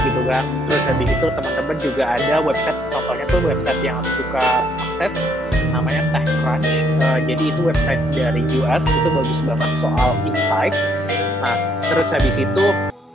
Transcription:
0.00 1.03 D2 medium
0.00 0.69 D3 medium
0.00 1.03 D3 medium
0.00 1.07 F3 medium
0.00 1.03 C4 medium
0.00 0.31 D4 medium
0.00 1.03 F4 medium
0.00 0.68 A4 medium
0.00 0.70 A4 medium
0.00 0.70 C5 medium
0.00 0.66 A5 medium
0.32 1.07 D4 medium
0.32 closed hi-hat soft
0.69 1.07 A4 medium
0.69 1.07 C5 medium
0.69 1.04 D5 medium
0.69 snare soft
0.88 floor tom medium
1.06 3.25 C2 medium
1.06 2.92 C3 medium
1.06 5.48 E3 medium
1.06 5.49 C4 medium
1.06 5.49 A4 medium
1.06 1.45 E5 medium
1.06 kick medium
1.06 closed hi-hat medium
1.43 2.91 E3 soft
1.43 2.18 C5 soft
1.43 1.82 D5 medium
1.43 closed hi-hat soft
1.80 4.04 G3 medium
1.80 2.16 C5 medium
1.80 closed hi-hat soft
2.17 2.92 A4 medium
2.17 4.04 A4 medium
2.17 2.53 E5 medium
2.17 closed hi-hat medium
2.54 4.41 E4 soft
2.54 2.89 E5 medium
2.54 closed hi-hat soft
2.92 3.66 E3 medium
2.92 3.29 C5 medium
2.92 3.28 D5 medium
2.92 closed hi-hat medium
3.29 5.48 C2 medium
3.29 5.15 C3 medium
3.29 3.65 C5 medium
3.29 kick medium
3.29 closed hi-hat medium
3.66 5.14 E3 soft
3.66 4.41 C4 medium
3.66 4.01 C5 medium
3.66 closed hi-hat soft
4.03 5.89 G3 medium
4.03 4.43 B4 medium
4.03 closed hi-hat soft
4.40 5.52 A4 medium
4.40 5.15 A4 medium
4.40 5.18 A5 medium
4.40 closed hi-hat medium
4.78 5.52 E4 medium
4.78 closed hi-hat medium
5.15 5.52 E3 medium
5.15 5.52 C5 medium
5.15 5.53 D5 medium
5.15 closed hi-hat soft
5.52 7.71 D#2 medium
5.52 9.93 D#3 medium
5.52 7.38 D#3 medium
5.52 9.93 D#4 medium
5.52 12.90 G4 medium
5.52 5.91 D#5 medium
5.52 kick medium
5.52 closed hi-hat medium
5.89 7.38 G3 soft
5.89 6.64 D5 medium
5.89 6.28 D5 medium
5.89 closed hi-hat soft
6.26 8.12 A#3 medium
6.26 6.61 C5 medium
6.26 closed hi-hat soft
6.63 8.87 G4 medium
6.63 7.38 A#4 medium
6.63 7.00 D#5 medium
6.63 closed hi-hat medium
7.00 7.74 D#5 medium
7.00 closed hi-hat soft
7.37 8.12 G3 medium
7.37 7.75 D6 medium
7.37 closed hi-hat soft
7.74 9.93 D#2 medium
7.74 9.61 D#3 medium
7.74 8.90 D5 medium
7.74 kick medium
7.74 closed hi-hat medium
8.12 9.60 G3 soft
8.12 8.86 D5 medium
8.12 closed hi-hat soft
8.49 9.98 A#3 medium
8.49 closed hi-hat soft
8.86 11.08 G4 medium
8.86 9.60 A#4 medium
8.86 9.63 A#5 medium
8.86 kick soft
8.86 closed hi-hat medium
9.24 closed hi-hat soft
9.60 10.72 G3 medium
9.60 9.99 D#5 medium
9.60 9.97 D6 medium
9.60 closed hi-hat medium
9.97 12.16 G2 medium
9.97 11.83 G2 medium
9.97 12.90 B2 medium
9.97 12.90 F3 medium
9.97 10.32 F5 medium
9.97 kick medium
9.97 closed hi-hat medium
10.34 12.21 D3 medium
10.34 11.09 D5 medium
10.34 10.69 E5 medium
10.34 closed hi-hat medium
10.72 12.57 G3 medium
10.72 11.10 D5 medium
10.72 closed hi-hat medium
11.09 12.90 G4 medium
11.09 11.83 B4 medium
11.09 11.45 F5 medium
11.09 closed hi-hat medium
11.46 11.81 F5 medium
11.46 closed hi-hat medium
11.83 12.90 F3 medium
11.83 12.20 D5 medium
11.83 12.21 E5 medium
11.83 closed hi-hat medium
12.19 12.90 G2 medium
12.19 12.54 D5 medium
12.19 kick medium
12.19 closed hi-hat medium
12.57 12.90 D3 medium
12.57 12.90 D5 medium
12.57 closed hi-hat soft

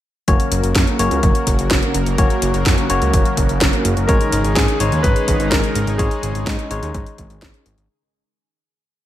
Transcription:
0.28 0.38 F#1 medium
0.28 7.86 C#3 medium
0.28 4.05 F#3 medium
0.28 4.05 A#3 medium
0.28 0.96 A#3 medium
0.28 0.96 C#4 medium
0.28 4.05 F#4 medium
0.28 0.96 F#4 medium
0.28 4.05 A#4 medium
0.28 0.96 C#5 loud
0.28 kick loud
0.28 closed hi-hat medium
0.40 closed hi-hat soft
0.52 0.62 F#1 medium
0.52 closed hi-hat loud
0.63 0.74 F#1 medium
0.63 closed hi-hat soft
0.75 0.86 F#2 loud
0.75 kick loud
0.75 snare loud
0.75 closed hi-hat medium
0.87 closed hi-hat soft
0.99 1.09 F#1 medium
0.99 2.16 A#3 medium
0.99 2.16 C#4 medium
0.99 2.16 F#4 medium
0.99 2.16 C#5 loud
0.99 closed hi-hat medium
1.11 1.21 C#2 medium
1.11 closed hi-hat soft
1.23 1.33 F#1 loud
1.23 kick loud
1.23 closed hi-hat medium
1.35 closed hi-hat soft
1.47 1.57 F#1 medium
1.47 kick medium
1.47 closed hi-hat medium
1.59 1.69 F#1 medium
1.59 closed hi-hat soft
1.71 1.81 F#1 loud
1.71 kick loud
1.71 snare loud
1.71 closed hi-hat medium
1.83 closed hi-hat soft
1.94 2.05 F#1 medium
1.94 closed hi-hat medium
2.06 2.17 F#1 medium
2.06 closed hi-hat soft
2.18 2.28 F#1 loud
2.18 2.87 A#3 medium
2.18 2.87 C#4 medium
2.18 2.87 F#4 medium
2.18 2.87 C#5 loud
2.18 kick loud
2.18 closed hi-hat medium
2.30 closed hi-hat soft
2.42 2.52 F#1 medium
2.42 closed hi-hat medium
2.54 2.64 F#1 medium
2.54 closed hi-hat soft
2.66 2.76 F#2 loud
2.66 kick loud
2.66 snare loud
2.66 closed hi-hat medium
2.78 closed hi-hat soft
2.90 3.00 F#1 medium
2.90 4.06 A#3 medium
2.90 4.06 C#4 medium
2.90 4.06 F#4 medium
2.90 4.06 C#5 loud
2.90 closed hi-hat medium
3.02 3.12 C#2 medium
3.02 closed hi-hat soft
3.14 3.24 F#1 loud
3.14 kick loud
3.14 closed hi-hat medium
3.25 closed hi-hat soft
3.37 3.47 F#1 medium
3.37 kick medium
3.37 closed hi-hat medium
3.49 3.59 F#1 medium
3.49 closed hi-hat soft
3.61 3.71 F#1 loud
3.61 kick loud
3.61 snare loud
3.61 closed hi-hat medium
3.73 closed hi-hat soft
3.85 3.95 F#1 medium
3.85 closed hi-hat medium
3.97 4.07 F#1 medium
3.97 closed hi-hat soft
4.07 4.19 G#1 loud
4.07 7.86 D#3 medium
4.07 7.86 G#3 medium
4.07 4.77 G#3 loud
4.07 4.77 C#4 medium
4.07 7.86 D#4 medium
4.07 4.77 D#4 medium
4.07 7.86 G#4 medium
4.07 4.57 A#4 loud
4.07 4.77 C#5 loud
4.07 kick loud
4.07 closed hi-hat medium
4.21 closed hi-hat soft
4.32 4.43 G#1 loud
4.32 closed hi-hat medium
4.44 4.55 G#1 medium
4.44 closed hi-hat soft
4.55 4.67 G#2 loud
4.55 5.05 G#4 loud
4.55 kick loud
4.55 snare loud
4.55 closed hi-hat medium
4.68 closed hi-hat soft
4.80 4.90 G#1 medium
4.80 5.96 G#3 medium
4.80 5.96 C#4 medium
4.80 5.96 D#4 medium
4.80 5.96 C#5 loud
4.80 closed hi-hat medium
4.92 5.02 D#2 medium
4.92 closed hi-hat soft
5.03 5.14 G#1 loud
5.03 5.48 B4 loud
5.03 kick loud
5.03 closed hi-hat medium
5.16 closed hi-hat soft
5.28 5.38 G#1 medium
5.28 kick medium
5.28 closed hi-hat medium
5.40 5.50 G#1 medium
5.40 closed hi-hat soft
5.50 5.62 G#1 loud
5.50 6.00 A#4 loud
5.50 kick loud
5.50 snare loud
5.50 closed hi-hat medium
5.64 closed hi-hat soft
5.75 5.86 G#1 medium
5.75 closed hi-hat medium
5.87 5.97 G#1 medium
5.87 closed hi-hat soft
5.98 6.09 G#1 loud
5.98 6.68 G#3 loud
5.98 6.68 C#4 medium
5.98 6.68 D#4 medium
5.98 6.43 G#4 loud
5.98 6.68 C#5 loud
5.98 kick loud
5.98 closed hi-hat medium
6.11 closed hi-hat soft
6.23 6.33 G#1 medium
6.23 closed hi-hat medium
6.35 6.45 G#1 medium
6.35 closed hi-hat soft
6.46 6.57 G#2 loud
6.46 7.14 D#4 medium
6.46 kick loud
6.46 snare loud
6.46 closed hi-hat medium
6.59 closed hi-hat soft
6.71 6.81 G#1 medium
6.71 7.87 G#3 medium
6.71 7.87 C#4 medium
6.71 7.87 D#4 medium
6.71 7.87 C#5 loud
6.71 closed hi-hat medium
6.82 6.93 D#2 medium
6.82 closed hi-hat soft
6.95 7.05 G#1 loud
6.95 kick loud
6.95 closed hi-hat medium
7.06 closed hi-hat soft
7.18 7.28 G#1 medium
7.18 kick medium
7.18 closed hi-hat medium
7.30 7.40 G#1 medium
7.30 closed hi-hat soft
7.42 7.52 G#1 loud
7.42 kick loud
7.42 snare loud
7.42 closed hi-hat medium
7.54 closed hi-hat soft
7.66 7.76 G#1 medium
7.66 closed hi-hat medium
7.78 7.88 G#1 medium
7.78 closed hi-hat soft

